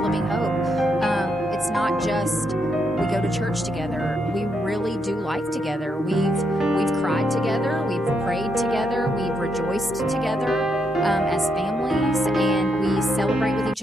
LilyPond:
\new Staff \with { instrumentName = "Grand piano" } { \time 4/4 \key ees \major \tempo 4 = 124 << { aes,,16 aes,16 f16 c'16 f'16 c'16 c''16 f'16 c''16 f'16 c''16 f'16 c''16 f'16 c'16 f16 | a,,16 a,16 ees16 c'16 fis'16 ees'16 fis'16 c'16 bes,,16 bes,16 ees16 bes16 bes,,16 f,16 d16 bes16 | ees,16 bes,16 ees16 bes16 g'16 ees'16 bes'16 ees'16 bes'16 ees'16 bes'16 ees'16 bes'16 ees'16 g'16 ees16 | ees,16 g''16 bes'16 g'16 bes'16 g''16 bes'16 g'16 bes,16 g''16 bes'16 g'16 bes'16 g''16 bes'16 g'16 |
g,,16 g''16 bes'16 g'16 bes'16 g''16 bes'16 g'16 g,,16 g''16 bes'16 g'16 bes'16 g''16 bes'16 g'16 | aes,,16 g''16 ees''16 g'16 ees''16 g''16 ees''16 g'16 ees,16 g''16 ees''16 g'16 ees''16 g''16 ees''16 g'16 | c,16 aes''16 c''16 aes'16 c''16 aes''16 c''16 aes'16 c,16 aes''16 c''16 aes'16 c''16 aes''16 c''16 aes'16 | } \\ { r8 f''4 g''8 aes''4. c'''8 | c''4. ees''8 f''2 | f''4 ees''2 r4 | g4 d'4 c'2 |
bes4 bes2~ bes8 r8 | c'4 g'4 f'2 | ees'4 ees'2 c'4 | } >> }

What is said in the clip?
Living Hope. Um, it's not just we go to church together. We really do life together. We've we've cried together. We've prayed together. We've rejoiced together um, as families, and we celebrate with each